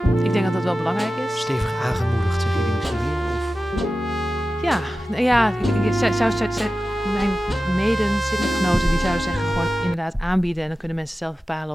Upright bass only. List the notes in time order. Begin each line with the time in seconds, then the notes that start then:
0.05 A#2
1.61 A2
1.91 F2
2.83 D2
3.76 D#2
5.31 A#1
5.62 G#1
7.48 C#2
9.33 G#1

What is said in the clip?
ik denk dat dat wel belangrijk is. Stevig aangemoedigd, zeggen jullie misschien meer? Of? Ja, nou ja, ik, ik, zou, zou, zou, mijn meden, civic-genoten, die zouden zeggen gewoon inderdaad aanbieden en dan kunnen mensen zelf bepalen